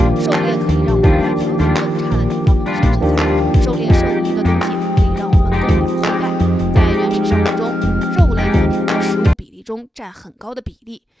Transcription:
Already playing: fretless electric bass A#1, tine electric piano F3 A#3 D4, ambient pad G4 F5 D6
0.00 tine electric piano D#3 G4
0.16 closed hi-hat
0.32 clean electric guitar G3 D4 F4, clap, closed hi-hat
0.52 closed hi-hat
0.68 fretless electric bass D#2, ambient pad G5, muted clean electric guitar stroke, closed hi-hat
0.87 fretless electric bass A#1, muted clean electric guitar stroke, closed hi-hat
1.03 fretless electric bass D#2, tine electric piano D#3 F3 A#3 D4 G4, clean electric guitar G3 D4 F4, kick, closed hi-hat
1.23 closed hi-hat
1.40 closed hi-hat
1.59 fretless electric bass D#2, clean electric guitar G3 D4 F4, closed hi-hat
1.76 clap, closed hi-hat
1.95 muted clean electric guitar stroke, closed hi-hat
2.11 fretless electric bass A#1, closed hi-hat
2.30 muted clean electric guitar stroke, closed hi-hat
2.47 muted clean electric guitar stroke, kick, closed hi-hat
2.66 clean electric guitar G3 D4 F4, closed hi-hat
2.83 fretless electric bass A#1, kick, closed hi-hat
3.01 fretless electric bass D#2, tine electric piano D#3 F3 A#3 D4 G4, closed hi-hat
3.18 clean electric guitar G3 D4 F4, clap, closed hi-hat
3.38 closed hi-hat
3.54 muted clean electric guitar stroke, kick, closed hi-hat
3.73 muted clean electric guitar stroke, closed hi-hat
3.89 fretless electric bass F2, tine electric piano F3 G#3 C4 D#4 G4, clean electric guitar G#3 D#4 G4, ambient pad G#3 D#6, kick, closed hi-hat
4.09 closed hi-hat
4.25 closed hi-hat
4.45 fretless electric bass F2, clean electric guitar G#3 D#4 G4, closed hi-hat
4.61 clap, closed hi-hat
4.80 muted clean electric guitar stroke, closed hi-hat
4.97 fretless electric bass F1, kick, closed hi-hat
5.16 muted clean electric guitar stroke, closed hi-hat
5.33 fretless electric bass F1, muted clean electric guitar stroke, kick, closed hi-hat
5.52 clean electric guitar G#3 D#4 G4, closed hi-hat
5.68 fretless electric bass D#2, tine electric piano F3 G#3 C4 D#4 G4, kick, closed hi-hat
5.88 closed hi-hat
6.04 clean electric guitar G#3 D#4 G4, clap, closed hi-hat
6.24 closed hi-hat
6.39 fretless electric bass F2, muted clean electric guitar stroke, closed hi-hat
6.59 fretless electric bass F1, muted clean electric guitar stroke, closed hi-hat
6.75 fretless electric bass F2, tine electric piano F3 G#3 C4 D#4 G4, clean electric guitar G#3 D#4 G4, ambient pad F6, kick, closed hi-hat
6.94 closed hi-hat
7.11 closed hi-hat
7.29 fretless electric bass F2, clean electric guitar G#3 D#4 G4, closed hi-hat
7.46 clap, closed hi-hat
7.66 muted clean electric guitar stroke, closed hi-hat
7.81 fretless electric bass F1, closed hi-hat
8.01 muted clean electric guitar stroke, closed hi-hat
8.18 fretless electric bass F1, muted clean electric guitar stroke, kick, closed hi-hat
8.37 clean electric guitar G#3 D#4 G4, closed hi-hat
8.54 fretless electric bass D#2, tine electric piano F3 G#3 C4 D#4 G4, kick, closed hi-hat
8.73 closed hi-hat
8.89 clean electric guitar G#3 D#4 G4, clap, closed hi-hat
9.08 closed hi-hat
9.25 fretless electric bass D#2, clean electric guitar G3 D4 F4, ambient pad G4 F5, kick, closed hi-hat

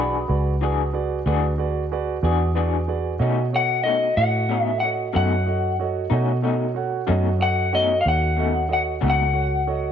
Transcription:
Already playing: fingered electric bass B1, clean electric guitar E3 D4 F#4 G#4 B5, grand piano F#4 G#4 B4
0.00 grand piano D5
0.28 fingered electric bass C#2, grand piano F#4 G#4 B4 D5
0.61 clean electric guitar E3 D4 F#4 G#4, grand piano F#4 G#4 B4 D5
0.93 grand piano F#4 G#4 B4 D5
1.26 fingered electric bass D2, clean electric guitar E3 D4 F#4 G#4, grand piano F#4 G#4 B4 D5
1.58 grand piano F#4 G#4 B4 D5
1.92 grand piano F#4 G#4 B4 D5
2.23 fingered electric bass E2, clean electric guitar D4 F#4 G#4, grand piano F#4 G#4 B4 D5
2.55 clean electric guitar E3 D4 F#4 G#4, grand piano F#4 G#4 B4 D5
2.88 grand piano F#4 G#4 B4 D5
3.19 fingered electric bass B2, clean electric guitar B2 A3 C#4 D#4, grand piano F#4 A4 C#5 D#5
3.53 grand piano F#4 A4 C#5 D#5, clean electric guitar F#5
3.84 clean electric guitar B2 A3 C#4 D#4 D#5, grand piano F#4 A4 C#5 D#5
4.17 fingered electric bass A2, grand piano F#4 A4 C#5 D#5, clean electric guitar F#5
4.49 clean electric guitar B2 A3 C#4 D#4, grand piano F#4 A4 C#5 D#5
4.63 clean electric guitar E5
4.80 grand piano F#4 A4 C#5 D#5, clean electric guitar F#5
5.13 fingered electric bass F#2, clean electric guitar B2 A3 C#4 D#4 F#5, grand piano F#4 A4 C#5 D#5
5.46 grand piano F#4 A4 C#5 D#5
5.80 grand piano F#4 A4 C#5 D#5
6.10 fingered electric bass B2, clean electric guitar A3 C#4 D#4, grand piano F#4 A4 C#5 D#5
6.42 clean electric guitar B2 A3 C#4 D#4, grand piano F#4 A4 C#5 D#5
6.75 grand piano F#4 A4 C#5 F#5
7.07 fingered electric bass F#2, clean electric guitar B2 A3 C#4 D#4, grand piano F#4 A4 C#5 D#5
7.39 grand piano F#4 A4 C#5 D#5, clean electric guitar F#5
7.73 clean electric guitar B2 A3 C#4 D#4 D#5, grand piano F#4 A4 C#5 D#5
8.01 clean electric guitar F5
8.05 fingered electric bass D#2, grand piano F#4 A4 C#5 F#5, clean electric guitar F#5
8.37 clean electric guitar B2 A3 C#4 D#4, grand piano F#4 A4 C#5 D#5
8.69 grand piano F#4 A4 C#5 D#5
8.73 clean electric guitar F#5
9.01 fingered electric bass C#2, clean electric guitar B2 A3 C#4 D#4, grand piano F#4 A4 C#5 F#5
9.10 clean electric guitar F#5
9.33 grand piano F#4 A4 C#5 F#5
9.67 grand piano F#4 A4 C#5 D#5

